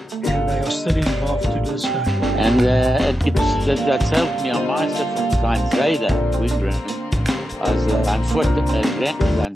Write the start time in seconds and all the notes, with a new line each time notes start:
Already playing: F#3 C4 D4 D#4 A4
0.09 A3, closed hi-hat, shaker
0.23 D3 G3 A#3 F4, closed hi-hat, shaker
0.28 G1 G4 F5
0.34 A4
0.48 closed hi-hat, shaker
0.62 closed hi-hat, shaker
0.67 D4 D#5
0.88 F1, kick, closed hi-hat, shaker
1.02 G1 D5, finger snap, closed hi-hat, shaker
1.06 snare
1.26 C4, closed hi-hat, shaker
1.41 G3 A#3 D4 F4, kick, closed hi-hat, shaker
1.45 A1 A4 F5, muted clean electric guitar stroke
1.65 closed hi-hat, shaker
1.69 D4
1.80 G5, snare, shaker
2.04 G2, snare, shaker
2.18 G3 A#3 D4 F4
2.22 G1 D4 A4, snare
2.43 A1, snare, shaker
2.59 A#1, finger snap, mid tom, shaker
2.83 C4, shaker
2.98 F1, muted clean electric guitar stroke, snare, shaker
3.21 A#3, floor tom, shaker
3.35 G1 G3 A#3 D4 F4 A4 A5, kick, crash, shaker
3.39 D4 A4
3.60 closed hi-hat, shaker
3.76 A#3 F5, closed hi-hat
4.00 A1, kick, snare, closed hi-hat, shaker
4.14 finger snap, muted clean electric guitar stroke, snare, closed hi-hat, shaker
4.38 closed hi-hat, shaker
4.52 D3 G3 A#3 C4 F4 D#5, closed hi-hat
4.57 C5
4.76 D4, closed hi-hat, shaker
4.92 F5, closed hi-hat, shaker
5.16 A#3, closed hi-hat, shaker
5.30 A#1, muted clean electric guitar stroke, kick, closed hi-hat, shaker
5.55 C4, closed hi-hat, shaker
5.71 A#3 D5, finger snap, snare, closed hi-hat, shaker
5.94 closed hi-hat, shaker
6.08 A#1 D3 A#3 C4 D4 F4, muted clean electric guitar stroke, kick, closed hi-hat
6.12 A4
6.32 C4, closed hi-hat, shaker
6.48 D4, closed hi-hat, shaker
6.71 closed hi-hat, shaker
6.88 A#3, closed hi-hat
7.12 A1, kick, closed hi-hat, shaker
7.26 finger snap, muted clean electric guitar stroke, snare, closed hi-hat, shaker
7.49 muted fingered electric bass stroke, closed hi-hat, shaker
7.64 A#1 A#3 C4 D4 F4, closed hi-hat
7.68 C4 A4
7.88 D4, closed hi-hat, shaker
8.04 closed hi-hat, shaker
8.28 A#3, closed hi-hat, shaker
8.41 A#3 C4 D4 F4, kick, closed hi-hat, shaker
8.46 C2 A#4, muted clean electric guitar stroke
8.67 C4, closed hi-hat, shaker
8.83 A#3, finger snap, snare, closed hi-hat, shaker
9.05 closed hi-hat, shaker
9.19 D#2 F3 G3 A#3 D4 F4 G4, kick, open hi-hat
9.24 A3, muted clean electric guitar stroke, snare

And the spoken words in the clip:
and they are still involved to this day. And uh, it gibt, dat, dat erzählt mir am meisten von sein Seide, Wingren, als sein Fort, äh, Gra- sein